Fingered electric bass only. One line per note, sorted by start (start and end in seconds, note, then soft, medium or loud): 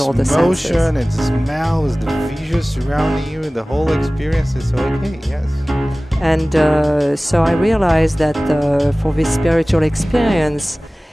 0.14 0.29 G#1 medium
0.32 0.70 F#1 medium
0.75 0.98 A#1 medium
1.03 1.18 G#1 medium
1.21 1.44 A#1 medium
1.65 2.04 G#1 loud
2.10 2.33 F#1 medium
2.54 3.32 G#1 loud
3.72 3.86 C#2 medium
3.90 4.28 G#1 medium
4.33 4.57 C2 medium
4.62 4.76 A#1 medium
4.80 5.03 C2 medium
5.25 5.63 C#2 loud
5.70 5.92 C2 medium
6.13 6.90 C#2 medium
7.31 7.45 G#1 medium
7.48 7.86 F#1 medium
7.91 8.15 G#1 medium
8.38 8.76 F#1 medium
8.83 9.21 G#1 loud
9.27 9.50 A#1 medium
9.70 10.48 G#1 medium